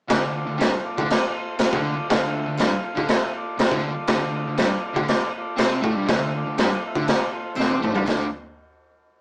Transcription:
0.08 picked electric bass D2, distorted electric guitar D3, transistor combo organ F4 A4 D5, kick, snare, crash
0.20 picked electric bass D2, distorted electric guitar D3
0.35 transistor combo organ F4 A4 D5
0.46 picked electric bass D2, distorted electric guitar D3
0.57 picked electric bass G2, distorted electric guitar G3, transistor combo organ F4 A4 C5, crash
0.61 snare, tambourine
0.71 muted distorted electric guitar stroke, muted picked electric bass stroke
0.82 transistor combo organ F4 A4 D5
0.97 picked electric bass D2, distorted electric guitar D3, kick
1.09 transistor combo organ F4 A4 D5, snare, crash
1.33 transistor combo organ F4 A4 C5
1.57 transistor combo organ F4 A4 F5, muted distorted electric guitar stroke, muted picked electric bass stroke, snare, tambourine, crash
1.73 picked electric bass D2, distorted electric guitar D3, kick
1.83 transistor combo organ F4 A4 D5
1.97 muted picked electric bass stroke, muted distorted electric guitar stroke
2.08 picked electric bass D2, distorted electric guitar D3, transistor combo organ F4 A4 F5, kick, snare, crash
2.21 picked electric bass D2, distorted electric guitar D3
2.32 transistor combo organ F4 A4 E5
2.46 picked electric bass D2, distorted electric guitar D3
2.57 picked electric bass G2, distorted electric guitar G3, transistor combo organ F4 A4 F5, snare, tambourine, crash
2.70 muted distorted electric guitar stroke, muted picked electric bass stroke
2.82 transistor combo organ F4 A4 F5
2.95 picked electric bass D2, distorted electric guitar D3, kick
3.08 transistor combo organ F4 A4 E5, snare, crash
3.34 transistor combo organ F4 A4 D5
3.58 transistor combo organ F4 A4, muted distorted electric guitar stroke, muted picked electric bass stroke, snare, tambourine, crash
3.62 transistor combo organ E5
3.71 picked electric bass D2, distorted electric guitar D3, kick
3.88 transistor combo organ F4 A4 D5
3.94 muted picked electric bass stroke, muted distorted electric guitar stroke
4.07 picked electric bass D2, distorted electric guitar D3, kick, snare, crash
4.13 transistor combo organ F4 A4 D5
4.21 picked electric bass D2, distorted electric guitar D3
4.35 transistor combo organ F4 A4 D5
4.45 picked electric bass D2, distorted electric guitar D3
4.57 picked electric bass G2, distorted electric guitar G3, snare, tambourine, crash
4.62 transistor combo organ F4 A4 D5
4.70 muted distorted electric guitar stroke, muted picked electric bass stroke
4.85 transistor combo organ F4 A4 D5
4.94 picked electric bass D2, distorted electric guitar D3, kick
5.08 transistor combo organ F4 A4 D5, snare, crash
5.38 transistor combo organ F4 A4 D5
5.57 picked electric bass C3, distorted electric guitar C4, transistor combo organ A4, snare, tambourine, crash
5.61 transistor combo organ F4 E5
5.81 picked electric bass A2, distorted electric guitar A3, transistor combo organ F4, kick
5.86 transistor combo organ A4 D5
5.95 picked electric bass G2, distorted electric guitar G3
6.06 picked electric bass D2, distorted electric guitar D3, transistor combo organ F4, kick, snare, crash
6.10 transistor combo organ A4 E5
6.20 picked electric bass D2, distorted electric guitar D3
6.35 transistor combo organ F4 A4 D5
6.46 picked electric bass D2, distorted electric guitar D3
6.58 picked electric bass G2, distorted electric guitar G3, snare, tambourine, crash
6.62 transistor combo organ F4 A4 D5
6.69 muted distorted electric guitar stroke, muted picked electric bass stroke
6.86 transistor combo organ F4 A4 E5
6.95 picked electric bass D2, distorted electric guitar D3, kick
7.08 transistor combo organ F4 A4 D5, snare, crash
7.33 transistor combo organ F4 A4 C5
7.55 picked electric bass C3, distorted electric guitar C4, transistor combo organ F4 A4 D5, snare, tambourine
7.71 high tom
7.80 picked electric bass A2, distorted electric guitar A3, transistor combo organ F4 A4 D5 A5, mid tom
7.93 picked electric bass G2, distorted electric guitar G3, floor tom
8.04 picked electric bass D2, distorted electric guitar D3 A3 D4, kick, tambourine
8.08 transistor combo organ F4 A4 D5, snare

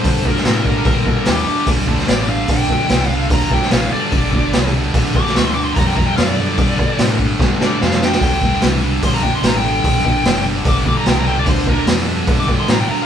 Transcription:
Already playing: lead electric guitar C5
0.04 distorted electric guitar G2 D3, fingered electric bass G2, kick, open hi-hat
0.25 distorted electric guitar G2 D3, lead electric guitar A#4, kick
0.36 snare
0.45 distorted electric guitar G2 E3, fingered electric bass A2, lead electric guitar A#4, snare, open hi-hat
0.65 distorted electric guitar G2 D3, lead electric guitar A#4, kick
0.85 distorted electric guitar G2 D3, fingered electric bass A#2, kick, open hi-hat
1.06 distorted electric guitar G2 D3, kick
1.25 fingered electric bass D#2, distorted electric guitar G2 E3, lead electric guitar G4, snare, open hi-hat
1.47 distorted electric guitar G2 D3, muted fingered electric bass stroke
1.67 fingered electric bass D2, distorted electric guitar G2 D3, kick, open hi-hat
1.87 distorted electric guitar G2 D3, kick
1.98 snare
2.08 fingered electric bass A1, distorted electric guitar G2 E3, lead electric guitar D5, snare, open hi-hat
2.28 distorted electric guitar G2 D3, lead electric guitar F5
2.48 fingered electric bass A#1, distorted electric guitar G2 D3, lead electric guitar G5, kick, open hi-hat
2.68 distorted electric guitar G2 D3, kick
2.89 fingered electric bass C2, distorted electric guitar G2 E3, snare, open hi-hat
3.10 distorted electric guitar G2 D3, lead electric guitar F5
3.30 fingered electric bass D2, distorted electric guitar G2 D3, lead electric guitar A#5, kick, open hi-hat
3.50 distorted electric guitar G2 D3, lead electric guitar G5, muted fingered electric bass stroke, kick
3.62 snare
3.71 fingered electric bass A#1, distorted electric guitar G2 E3, lead electric guitar F5, snare, open hi-hat
3.92 distorted electric guitar G2 D3, lead electric guitar D5, muted fingered electric bass stroke
4.12 fingered electric bass G1, distorted electric guitar G2 D3, kick, open hi-hat
4.33 distorted electric guitar G2 D3, kick
4.53 fingered electric bass C2, distorted electric guitar G2 E3, snare, open hi-hat
4.74 distorted electric guitar G2 D3
4.94 fingered electric bass A#1, distorted electric guitar G2 D3, kick, open hi-hat
5.14 distorted electric guitar G2 D3, lead electric guitar D6, kick
5.26 snare
5.36 fingered electric bass D2, distorted electric guitar G2 E3, lead electric guitar C#6, snare, open hi-hat
5.46 lead electric guitar C6
5.55 distorted electric guitar G2 D3, lead electric guitar D6
5.64 lead electric guitar C6
5.75 fingered electric bass F2, distorted electric guitar G2 D3, lead electric guitar A#5, kick, open hi-hat
5.87 lead electric guitar G5
5.95 distorted electric guitar G2 D3, lead electric guitar A#5, kick
6.06 lead electric guitar G5
6.16 fingered electric bass F#2, distorted electric guitar G2 E3, lead electric guitar F5, snare, open hi-hat
6.28 lead electric guitar D5
6.37 distorted electric guitar G2 D3, lead electric guitar D5
6.58 fingered electric bass G2, distorted electric guitar G2 D3, kick, open hi-hat
6.78 distorted electric guitar G2 D3, kick
6.98 distorted electric guitar G2 E3, fingered electric bass A2, snare, open hi-hat
7.19 distorted electric guitar G2 D3, kick
7.40 fingered electric bass G2, distorted electric guitar G2 D3, kick, snare
7.60 distorted electric guitar G2 D3, lead electric guitar D5, snare
7.81 fingered electric bass F2, distorted electric guitar G2 E3, lead electric guitar F5, snare
7.91 snare
8.01 distorted electric guitar G2 D3, lead electric guitar G5, snare
8.12 snare
8.21 fingered electric bass D2, distorted electric guitar G2 D3, lead electric guitar G5, kick, open hi-hat
8.42 distorted electric guitar G2 D3, kick
8.61 fingered electric bass C2, distorted electric guitar G2 E3, snare, open hi-hat
8.84 distorted electric guitar G2 D3
9.02 fingered electric bass A#1, distorted electric guitar G2 D3, lead electric guitar C6, kick, open hi-hat
9.14 lead electric guitar A#5
9.23 distorted electric guitar G2 D3, lead electric guitar G5, kick
9.35 lead electric guitar C6
9.43 fingered electric bass A1, distorted electric guitar G2 E3, lead electric guitar A#5, snare, open hi-hat
9.57 lead electric guitar G5
9.64 distorted electric guitar G2 D3, lead electric guitar G5
9.84 fingered electric bass A#1, distorted electric guitar G2 D3, kick, open hi-hat
10.05 distorted electric guitar G2 D3, kick
10.25 fingered electric bass F#1, distorted electric guitar G2 E3, snare, open hi-hat
10.47 distorted electric guitar G2 D3
10.65 fingered electric bass G1, distorted electric guitar G2 D3, lead electric guitar D6, kick, open hi-hat
10.86 distorted electric guitar G2 D3, lead electric guitar D6, kick
10.98 lead electric guitar A#5
11.06 fingered electric bass C2, distorted electric guitar G2 E3, lead electric guitar G5, snare, open hi-hat
11.18 lead electric guitar A#5
11.27 distorted electric guitar G2 D3, lead electric guitar G5
11.39 lead electric guitar D5
11.46 fingered electric bass D2, distorted electric guitar G2 D3, lead electric guitar C5, kick, open hi-hat
11.66 distorted electric guitar G2 D3, lead electric guitar A#4, kick
11.87 fingered electric bass F2, distorted electric guitar G2 E3, snare, open hi-hat
12.08 distorted electric guitar G2 D3
12.27 distorted electric guitar G2 D3, fingered electric bass G2, kick, open hi-hat
12.40 lead electric guitar D6
12.48 distorted electric guitar G2 D3, kick
12.60 lead electric guitar C6
12.68 distorted electric guitar G2 E3, fingered electric bass A2, lead electric guitar A#5, snare, open hi-hat
12.80 lead electric guitar G5
12.90 distorted electric guitar G2 D3, lead electric guitar A#5, muted fingered electric bass stroke

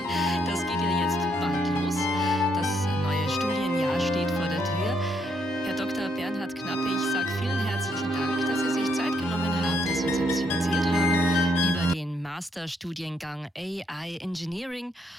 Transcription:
0.04 cello F2, viola F4, violin G#4 A#5
0.15 viola D#4
0.25 viola F4, violin G#5
0.36 viola D#4
0.48 viola F4, violin C6
0.58 viola D#4
0.68 cello F2, viola F4, violin A#5
0.79 viola D#4
0.90 viola F4
1.01 viola D#4
1.11 viola F4, violin G#5
1.22 viola D#4
1.33 cello F2, viola D4, violin F5
1.53 violin G5
1.75 violin G#5
1.96 cello F#2, viola D4, violin A4 C6
2.19 violin A5
2.39 violin A5
2.61 cello G2, viola B3, violin B4 G5
2.84 violin G#5
3.05 violin B5
3.26 cello C3, viola C4, violin C5 D#6
3.49 violin C6
3.70 violin C6
3.91 cello F2, viola D4, violin F5
4.24 viola D#4
4.36 violin G#5
4.56 cello G2, viola F4, violin D5 B5
4.80 violin D#5
5.02 violin D5
5.24 cello C3, viola D#4, violin C5 D#5
6.59 cello C3, viola D#4, violin G4 D#6
7.04 violin G6
7.25 cello G2, viola F4, violin B6
7.47 violin G6
7.69 violin G6
7.90 cello C3, viola D#4, violin F6
8.12 violin D#6
8.33 violin G6
8.53 violin F6
8.76 violin D6
8.98 violin D#6
9.13 violin G6
9.20 cello F2, viola C4, violin G#4 F6
9.63 violin G#6
9.85 cello C2, viola E4, violin A#4 C7
10.07 violin A#6
10.29 violin A#6
10.50 cello F2, viola D#4, violin G#4 G#6
10.72 violin G6
10.92 violin C7
11.13 violin A#6
11.35 violin G6
11.56 violin G#6
11.77 cello F2, violin F6

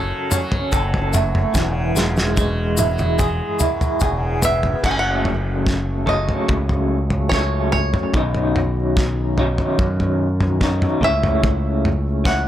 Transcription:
Already playing: picked electric bass F#1, clean electric guitar F#2 C#3 F#3 C#4 A4, tanpura F#2 C#3 F#3
0.31 clean electric guitar C#4, mid tom, shaker
0.37 tanpura F#3
0.52 floor tom
0.72 picked electric bass F#1, clean electric guitar A4, kick, shaker
0.94 floor tom
0.99 tanpura F#2
1.13 clean electric guitar A3, mid tom, shaker
1.35 mid tom
1.54 picked electric bass E1, clean electric guitar E3, kick, snare, shaker
1.61 tanpura C#3
1.95 picked electric bass E1, clean electric guitar G#3, snare, shaker
2.17 snare, shaker
2.23 tanpura F#3
2.37 clean electric guitar G#3, kick, high tom, shaker
2.77 clean electric guitar E4, high tom, shaker
2.86 tanpura F#3
2.98 mid tom, shaker
3.19 clean electric guitar G#4, kick, mid tom, shaker
3.48 tanpura F#2
3.59 clean electric guitar E4, mid tom, shaker
3.81 mid tom, shaker
4.00 picked electric bass E1, clean electric guitar G#4, kick, mid tom, shaker
4.10 tanpura C#3
4.42 clean electric guitar B3, five-string banjo E5, floor tom, shaker
4.63 floor tom
4.83 picked electric bass F#1, clean electric guitar F#2 C#3 F#3 A3 C#4 A4, five-string banjo F#5, kick, floor tom, crash
4.91 five-string banjo G#5
4.99 five-string banjo F#5
5.25 mid tom
5.67 kick, snare
6.06 clean electric guitar F#2 C#3 F#3 A3 C#4 A4, five-string banjo D#5, floor tom
6.29 floor tom
6.49 picked electric bass C#2, kick, floor tom
6.69 floor tom
7.10 floor tom
7.29 clean electric guitar F#2 C#3 F#3 A3 C#4, five-string banjo C#5, kick, snare
7.34 clean electric guitar A4
7.72 five-string banjo C#5, floor tom
7.94 floor tom, mid tom
8.14 picked electric bass B1, clean electric guitar B2 D#3 F#3 C#4 D#4, kick, floor tom
8.35 floor tom
8.56 mid tom
8.97 kick, snare
9.38 clean electric guitar B2 D#3 F#3 C#4 D#4, floor tom
9.58 floor tom
9.79 picked electric bass F#2, kick, floor tom
10.00 floor tom
10.40 floor tom, mid tom
10.61 clean electric guitar B2 D#3 F#3 C#4 D#4, kick, snare, floor tom
10.82 mid tom
11.01 picked electric bass C#2, clean electric guitar C#3 A3 C#4 E4, five-string banjo E5, floor tom
11.23 floor tom, mid tom
11.44 kick, floor tom
11.85 mid tom
12.24 clean electric guitar C#3 A3 C#4 E4, five-string banjo F#5, kick, snare

